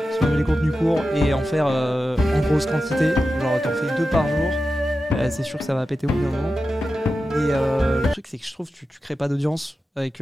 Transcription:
0.00 A3 A4
0.22 D2 A#3 A#4, frame drum
0.46 D2 A#3 A#4
0.72 A3 A#4
0.76 A4
0.95 G3 G4, frame drum
1.21 D2, frame drum
1.69 A3, frame drum
2.17 D2 G3 G4, frame drum
2.42 D2 G3 G4
2.67 A#3 A#4
2.90 C4 C5, frame drum
3.15 D2 C4, frame drum
3.40 D4 D5
3.65 A#3 A#4, frame drum
3.89 C4 C5
4.12 D2 D4 D5, frame drum
4.37 D2
5.10 D2, frame drum
5.60 frame drum
6.08 D2 F3 F4, frame drum
6.31 G3 A4
6.35 G4
6.56 A3 A4
6.64 A#3
6.69 A3
6.81 A3 A#4, frame drum
6.87 A#3 A4
6.94 A3
7.06 D2, frame drum
7.30 A#3 A#4
7.49 G3
7.55 A3 A4, frame drum
7.79 D2 A#3 A#4
8.04 D2 D4 D5, frame drum

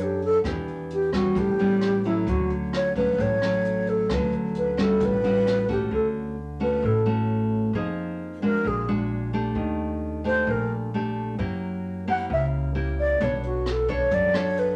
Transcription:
Already playing: F#2 F#3 D4 A4 C#5
0.02 G4
0.22 A4, closed hi-hat
0.44 E2 E3 B3 D4 G4, kick, cross-stick, closed hi-hat
0.68 closed hi-hat
0.90 G4, closed hi-hat
1.12 G3 B3 C#4 F#4, kick, cross-stick, closed hi-hat
1.35 A1 A2 G4, kick, closed hi-hat
1.59 G3 B3 C#4, closed hi-hat
1.81 cross-stick, closed hi-hat
2.04 F#3 A3 C#4 E4, closed hi-hat
2.27 D2 D3 F#4, kick, closed hi-hat
2.50 closed hi-hat
2.73 C#5, cross-stick, closed hi-hat
2.96 F#3 A3 C#4 B4, kick, closed hi-hat
3.18 A1 A2 C#5, kick, closed hi-hat
3.42 F#3 A3 C#4, cross-stick, closed hi-hat
3.65 closed hi-hat
3.87 A4, closed hi-hat
4.10 D2 D3 F#3 A3 C#4 B4, kick, cross-stick, closed hi-hat
4.32 closed hi-hat
4.55 B4, closed hi-hat
4.77 G3 C#4 F#4 A4, cross-stick, closed hi-hat
4.99 A1 A2, kick, closed hi-hat
5.05 B4
5.24 G3 C#4 F#4, closed hi-hat
5.47 cross-stick, closed hi-hat
5.68 A3 C#4 F#4 G4, kick, closed hi-hat
5.91 D2 D3 A4
6.60 A3 C#4 F#4 B4
6.82 A1 A2 A4
7.06 A3 C#4 F#4
7.73 F2 F3 A#3 D#4 G#4
8.42 G#3 D4 F#4 A#4
8.64 A#1 A#2 G#4
8.88 G#3 D4 F#4
9.33 A3 D4 G4
9.55 D#2 D#3
10.24 A3 D4 G4 C5
10.47 A#1 A#2 A#4
10.94 A3 D4 G4
11.39 F#2 F#3 A#3 E4 G4
12.08 A#3 E4 G4 F#5
12.30 C#2 C#3 E5
12.75 A#3 E4 G4
13.00 D5
13.20 B1 B3 D4 A4 C#5, kick, closed hi-hat
13.43 F#4, closed hi-hat
13.66 cross-stick, closed hi-hat
13.70 A4
13.88 D4 A4 C#5, kick, closed hi-hat
14.11 F#2 F#3 D5, kick, closed hi-hat
14.34 D4 A4 C#5, cross-stick, closed hi-hat
14.57 B4, closed hi-hat

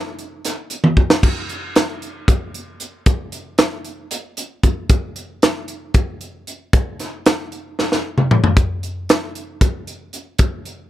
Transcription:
0.19 closed hi-hat
0.45 snare, closed hi-hat
0.70 closed hi-hat
0.84 high tom
0.97 kick
1.10 snare
1.23 kick, crash
1.49 closed hi-hat
1.76 snare, closed hi-hat
2.02 closed hi-hat
2.28 kick, closed hi-hat
2.54 closed hi-hat
2.80 closed hi-hat
3.06 kick, closed hi-hat
3.32 closed hi-hat
3.58 snare, closed hi-hat
3.85 closed hi-hat
4.11 closed hi-hat
4.37 closed hi-hat
4.63 kick, closed hi-hat
4.89 kick, closed hi-hat
5.16 closed hi-hat
5.42 snare, closed hi-hat
5.68 closed hi-hat
5.94 kick, closed hi-hat
6.21 closed hi-hat
6.47 closed hi-hat
6.73 kick, closed hi-hat
7.00 snare, closed hi-hat
7.26 snare, closed hi-hat
7.52 closed hi-hat
7.79 snare
7.92 snare
8.18 mid tom
8.31 mid tom
8.44 floor tom
8.57 kick, closed hi-hat
8.83 closed hi-hat
9.09 snare, closed hi-hat
9.35 closed hi-hat
9.61 kick, closed hi-hat
9.87 closed hi-hat
10.13 closed hi-hat
10.39 kick, closed hi-hat
10.65 closed hi-hat

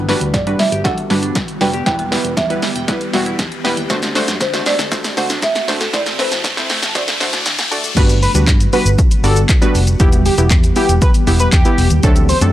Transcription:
Already playing: G1 D3 G3 B3 F#4, riser
0.09 G3 D4 F#4 B4, snare, open hi-hat
0.21 D2, closed hi-hat
0.34 G2 G3 D5, kick, snare, closed hi-hat
0.47 G3 D4 F#4 B4, closed hi-hat
0.59 G3 E5, snare, open hi-hat
0.72 G1 G4, closed hi-hat
0.84 G3 D4 F#4 A4 F#5, kick, snare, closed hi-hat
0.98 closed hi-hat
1.10 G1 G3 D4 F#4 B4, snare, open hi-hat
1.23 D4, closed hi-hat
1.35 kick, snare, closed hi-hat
1.48 closed hi-hat
1.61 F1 G3 D4 F#4 B4 G5, snare, open hi-hat
1.74 G4, closed hi-hat
1.86 E1 E3 G3 B3 E4 G4 B4 G5, kick, snare, closed hi-hat
1.99 B3, closed hi-hat
2.12 G3 B3 E4 B4, snare, open hi-hat
2.25 E1, closed hi-hat
2.37 E2 G3 E5, kick, snare, closed hi-hat
2.50 G3 B3 E4 B4, closed hi-hat
2.62 G3, snare, open hi-hat
2.75 E1 G5, closed hi-hat
2.88 G3 B3 E4 B4, kick, snare, closed hi-hat
3.01 closed hi-hat
3.13 E1 G3 B3 E4 F#4, snare, open hi-hat
3.26 E4, closed hi-hat
3.39 E2, kick, snare, closed hi-hat
3.52 closed hi-hat
3.64 E1 G3 B3 E4 B4, snare, open hi-hat
3.77 D#2 G5, closed hi-hat
3.90 D2 D3 A3 C4 D4 F#4 C5, kick, snare, closed hi-hat, shaker
4.02 C4, snare, closed hi-hat, shaker
4.15 A3 D4 F#4 C5, snare, open hi-hat, shaker
4.28 F#2, snare, closed hi-hat, shaker
4.41 D3 A3 C5, kick, snare, closed hi-hat, shaker
4.53 A3 D4 F#4 C5, snare, closed hi-hat, shaker
4.66 A3 D5, snare, open hi-hat, shaker
4.79 D2 A4, snare, closed hi-hat, shaker
4.91 A3 D4 F#4 C5, kick, snare, closed hi-hat, shaker
5.04 snare, closed hi-hat, shaker
5.17 D2 A3 D4 F#4 C5 F#5, snare, open hi-hat, shaker
5.30 D4, snare, closed hi-hat, shaker
5.42 E5, kick, snare, closed hi-hat, shaker
5.55 snare, closed hi-hat, shaker
5.68 A#1 A3 D4 F#4 C5, snare, open hi-hat, shaker
5.81 A4, snare, closed hi-hat, shaker
5.93 A1 C3 A3 C4 E4 C5 D5, kick, snare, closed hi-hat, shaker
6.06 C4, snare, closed hi-hat, shaker
6.19 A3 C4 E4 B4 C5, snare, open hi-hat, shaker
6.31 A1, snare, closed hi-hat, shaker
6.44 A2 A3, kick, snare, closed hi-hat, shaker
6.57 A3 C4 E4 C5, snare, closed hi-hat, shaker
6.70 A3, snare, open hi-hat, shaker
6.82 A1 A5, snare, closed hi-hat, shaker
6.95 D2 A3 D4 F#4 C5 D5, kick, snare, closed hi-hat, shaker
7.08 snare, closed hi-hat, shaker
7.20 D2 A3 D4 F#4 C5, snare, open hi-hat, shaker
7.33 D4, snare, closed hi-hat, shaker
7.46 D3, snare, closed hi-hat, shaker
7.59 snare, closed hi-hat, shaker
7.71 D2 A3 D4 F#4 D5, open hi-hat, shaker
7.84 G#1 A4, closed hi-hat, shaker
7.97 G1 D3 G3 B3 D4 F#4 B4, kick, closed hi-hat, crash, shaker
8.09 closed hi-hat, shaker
8.22 B4, open hi-hat, shaker
8.35 D2 G3 B3 D4 F#4 B4, closed hi-hat, shaker
8.47 G2, kick, clap, closed hi-hat, shaker
8.60 closed hi-hat, shaker
8.73 G3 B3 D4 F#4 B4, open hi-hat, shaker
8.85 G1, closed hi-hat, shaker
8.99 kick, closed hi-hat, shaker
9.11 closed hi-hat, shaker
9.24 G1 G3 B3 D4 F#4 A4 D5, open hi-hat, shaker
9.36 closed hi-hat, shaker
9.49 kick, clap, closed hi-hat, shaker
9.62 G3 B3 D4 F#4 B4, closed hi-hat, shaker
9.75 F1, open hi-hat, shaker
9.87 closed hi-hat, shaker
10.00 E1 E3 B3 E4 G4, kick, closed hi-hat, shaker
10.12 closed hi-hat, shaker
10.26 G4, open hi-hat, shaker
10.38 E1 B3 E4 G4, closed hi-hat, shaker
10.51 E2, kick, clap, closed hi-hat, shaker
10.64 closed hi-hat, shaker
10.76 B3 E4 G4, open hi-hat, shaker
10.89 E1, closed hi-hat, shaker
11.02 B4, kick, closed hi-hat, shaker
11.14 closed hi-hat, shaker
11.27 E1 B3 E4 G4, open hi-hat, shaker
11.40 B4, closed hi-hat, shaker
11.52 E2 G4, kick, clap, closed hi-hat, shaker
11.65 B3 E4 G4, closed hi-hat, shaker
11.78 E1, open hi-hat, shaker
11.90 D#2, closed hi-hat, shaker
12.03 D2 D3 F#3 A3 C4 D4 F#4 A4, kick, closed hi-hat, shaker
12.16 closed hi-hat, shaker
12.29 C5, open hi-hat, shaker
12.41 F#2 F#3 A3 C4 D4 A4, closed hi-hat, shaker

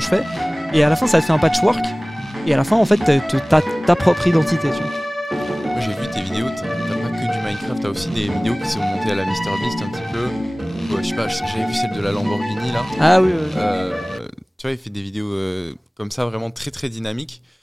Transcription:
Already playing: E5
0.02 E2, high conga, high timbale, long guiro
0.19 low conga
0.35 E2 C#4 E4 G4 F#5, low conga, high timbale, short guiro
0.52 E5, low conga, high timbale, short guiro
0.69 D2 D5, high timbale, long guiro
0.86 F#2 F#5
1.02 D4 F#4 A4 A5, high conga, high timbale, short guiro
1.19 high timbale, short guiro
1.35 A1 F#5, high timbale, long guiro
1.51 high conga
1.68 A1 D4 F#4 A4, high conga, high timbale, short guiro
1.85 A5, high timbale, short guiro
2.01 A1 G5, high timbale, long guiro
2.18 C#2
2.34 C#4 E4 A4, high conga, high timbale, short guiro
2.51 high timbale, short guiro
2.67 E2, high timbale, long guiro
2.83 high conga
3.00 E2 C#4 E4 A4 F#5, high conga, high timbale, short guiro
3.17 E5, high timbale, short guiro
3.34 D2 D5, high timbale, long guiro
3.50 F#2 B4
3.66 D4 F#4 A4, high conga, high timbale, short guiro
3.83 C#5, high timbale, short guiro
3.99 A1 D5, high timbale, long guiro
4.32 A1 D4 F#4 A4, high conga, high timbale, short guiro
4.49 high timbale, short guiro
4.65 D2 D4 F#4 A4, high conga, high timbale, long guiro
5.31 D2 D4 F#4 A4, high conga, high timbale, long guiro
5.47 D2 D4 F#4 A4, high conga, high timbale, long guiro
5.63 D2 D4 F#4 A4 F#5, high conga, high timbale, long guiro
5.80 E5
5.97 D2 D5, cowbell, low conga, long guiro
6.14 F#2 F#5
6.29 D4 F#4 A4 E5, high conga, short guiro
6.47 short guiro
6.62 A1 D5, cowbell, low conga, long guiro
6.78 high conga
6.95 A1 D4 F#4 A4, high conga, low conga, short guiro
7.12 F#5, short guiro
7.28 A1 G5, cowbell, low conga, long guiro
7.47 C#2
7.61 C#4 E4 A4, high conga, short guiro
7.79 short guiro
7.95 E2, cowbell, low conga, long guiro
8.11 high conga
8.28 E2 C#4 E4 A4 F#5, high conga, low conga, low timbale, short guiro
8.46 G5, short guiro
8.61 D2 A5, cowbell, low conga, long guiro
8.79 F#2 F#5
8.94 D4 F#4 A4 A5, high conga, short guiro
9.12 short guiro
9.27 A1 B5, cowbell, low conga, long guiro
9.44 high conga
9.60 B1 D4 F#4 A4, high conga, low conga, short guiro
9.78 A5, short guiro
9.93 A1 G5, cowbell, long guiro
10.10 C#2
10.26 C#4 E4 A4, high conga, short guiro
10.43 short guiro
10.59 E2, cowbell, low conga, long guiro
10.75 high conga
10.92 E2 C#4 E4 F#4 A5, high conga, low conga, short guiro
11.09 G5, short guiro
11.25 D2 F#5, cowbell, long guiro
11.42 F#2 A5
11.58 D4 F#4 A4 F#5, high conga, short guiro
11.74 short guiro
11.91 A1, cowbell, low conga, long guiro
12.07 high conga
12.23 A1 D4 F#4 B4 B5, high conga, short guiro
12.41 A5, short guiro
12.54 G5 A5, cowbell, low conga, long guiro
12.58 A1
12.73 C#2 B5
12.90 C#4 E4 A4 A5, high conga, short guiro
13.07 short guiro
13.23 E2, cowbell, low conga, long guiro
13.56 E2 C#4 E4 A4 F#5, high conga, short guiro
13.73 E5, short guiro
13.89 D2 D5, cowbell, long guiro
14.07 F#2 D5

